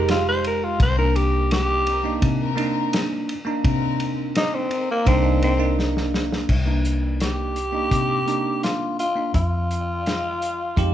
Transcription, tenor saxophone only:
0.11 F4
0.28 C5
0.47 A#4
0.64 F4
0.82 C5
0.98 A#4
1.16 G4
1.52 G4
4.37 D#4
4.55 C4
4.91 A#3
5.07 C4
5.44 C4
7.21 G4
8.63 F4
8.99 F4
9.35 F4

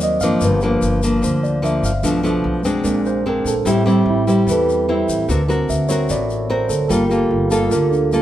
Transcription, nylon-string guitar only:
Already playing: D#3 F#3 A#3 C4
0.23 F3 A#3 D4
0.42 G2
0.62 F3 A#3 D4
1.03 F3 A#3 D4
1.22 D3
1.62 F3 A#3 D4
2.03 B2 F3 A3 D4
2.23 F3 A3 D4
2.65 G#3 C4 D4
2.84 A#2
3.26 G#3 C4 D4
3.66 A2 G3 C4 E4
3.86 G3 C4 E4
4.27 G3 C4 E4
4.49 E3
4.89 G3 C4 E4
5.29 D3 C4 F#4 A#4
5.48 C4 F#4 A#4
5.89 C4 F#4 A#4
6.10 A2
6.50 C4 F#4 A#4
6.89 G3 A#3 F4 A4
7.11 A#3 F4 A4
7.51 A#3 F4 A4
7.72 D3
8.13 A#3 F4 A4

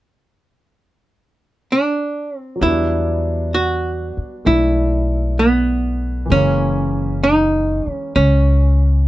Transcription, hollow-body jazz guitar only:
1.72 D4
2.38 C4
2.62 E4
3.54 F#4
4.47 E4
5.39 B3
6.32 C#4
7.24 D#4
7.92 C#4
8.16 C#4

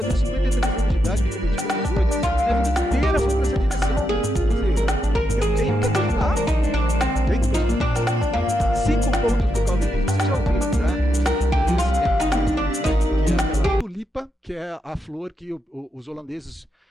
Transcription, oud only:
2.23 F4
3.03 G4
4.09 G#4
5.15 A#4
5.42 G#4
5.95 D4
6.47 D#4
6.74 D4
7.01 C4
7.54 D#4
7.81 D4
8.33 A#3
11.52 G4
11.78 F4
12.20 D#4
12.57 D4
12.84 D#4
13.64 G4

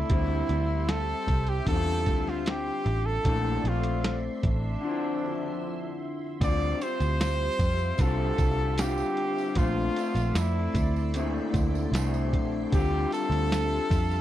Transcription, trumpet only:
Already playing: E4
0.90 A4
1.49 G4
1.69 A4
2.30 F4
2.49 G4
3.06 A4
3.68 F4
4.47 D4
6.44 D5
6.82 C5
8.01 A4
8.80 G4
9.57 F4
10.37 E4
12.75 G4
13.13 A4

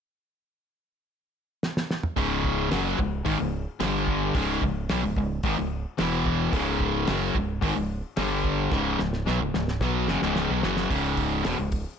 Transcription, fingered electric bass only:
2.17 C#1
2.72 F#1
2.99 C#1
3.26 G#1
3.40 C#1
3.80 G1
4.35 C#1
4.62 C#1
4.90 B1
5.03 C#1
5.16 C#1
5.44 G#1
5.60 C#1
6.00 E1
6.53 C#1
7.09 F#1
7.35 C#1
7.62 G#1
7.76 C#1
8.17 G1
8.72 C#1
9.00 C#1
9.28 B1
9.41 C#1
9.54 C#1
9.81 B1
10.09 F#1
10.22 C#1
10.50 B1
10.65 F#1
10.91 C#1
11.46 E1
11.59 C#1

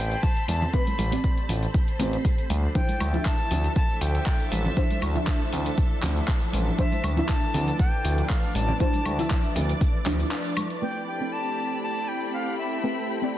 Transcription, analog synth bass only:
Already playing: A1
0.48 E2
0.99 A1
1.49 A1
2.00 A1
2.50 D2
3.00 D2
3.51 D2
4.01 D2
4.52 A1
5.02 D2
5.53 D2
6.03 D2
6.53 A1
7.04 D2
7.54 D2
8.05 D2
8.55 A1
9.05 D2
9.56 D2
10.06 D2

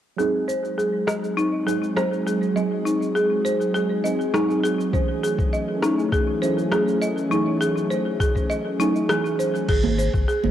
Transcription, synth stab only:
0.16 F#3 G#3 C4 D#4
0.20 G#4
1.66 F#3 G#3 C4 D#4 G#4
1.95 F#3 G#3 C4 D#4 G#4
2.54 F#3 G#3 C4 D#4 G#4
4.03 F#3 G#3 C4 D#4 G#4
4.33 F#3 G#3 C4 D#4 G#4
4.91 E3 F#3 A3 C#4 G#4
6.41 F#3 A3 C#4 E4 G#4
6.71 F#3 A3 C#4 E4 G#4
7.29 E3 F#3 A3 C#4
7.33 G#4
8.79 F#3 A3 C#4 E4 G#4
9.09 E3 F#3 A3 C#4 G#4

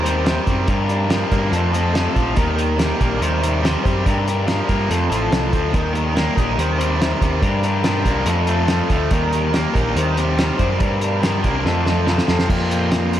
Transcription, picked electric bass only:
Already playing: D#2
0.47 F#2
0.68 G2
1.32 G2
1.52 F2
2.16 A#1
2.38 D#2
3.01 A#1
3.21 D#2
3.85 F#2
4.06 G2
4.69 G2
4.90 F2
5.10 A1
5.32 C2
5.53 D2
5.74 D#2
6.37 A#1
6.58 D#2
7.22 D#2
7.43 G2
8.05 C2
8.26 F2
8.90 D2
9.11 D#2
9.75 A#1
9.96 D#2
10.59 F#2
10.81 G2
11.44 C2
11.65 F2
12.29 F2
12.49 F2

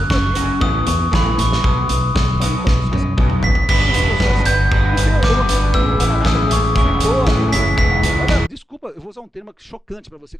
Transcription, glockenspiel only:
Already playing: F#6
0.10 C#6
0.62 D#6
0.88 C#6
1.15 B5
1.40 C#6
1.65 D#6
3.44 B6
3.70 B6
4.46 G6
5.24 D6
5.75 E6
6.26 D#6
6.53 C#6
6.78 C#6
7.52 B6
7.79 B6

